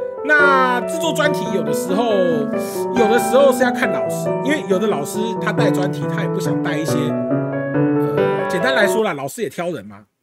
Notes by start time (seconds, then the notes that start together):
Already playing: G3 B4
0.18 A4
0.39 F#3 D5
0.81 E5
1.03 E3
1.24 F#3 D5
1.46 A3
1.67 B3 B4
1.89 C#4
2.10 B3 C#5
2.32 A3
2.53 G3 D5
2.75 F#3
2.96 G3 G5
3.18 A3
3.39 B3
3.62 A3 F#5
3.83 G3 E5
4.06 E3
4.26 F#3 D5
4.48 G3
4.71 A3
4.92 G3
5.14 F#3
5.36 E3
5.58 D3 B4
6.02 E3
6.24 A4
6.45 D3 B4
6.67 C#5
6.88 B2 D5
7.09 E5
7.30 C#3 D5
7.52 C#5
7.74 D3 B4
7.96 A4
8.17 G3 B4
8.39 C#5
8.60 E5
8.82 F#3 D5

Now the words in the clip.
那制作专题有的时候，有的时候是要看老师，因为有的老师他带专题，他也不想带一些，呃，简单来说啦，老师也挑人嘛，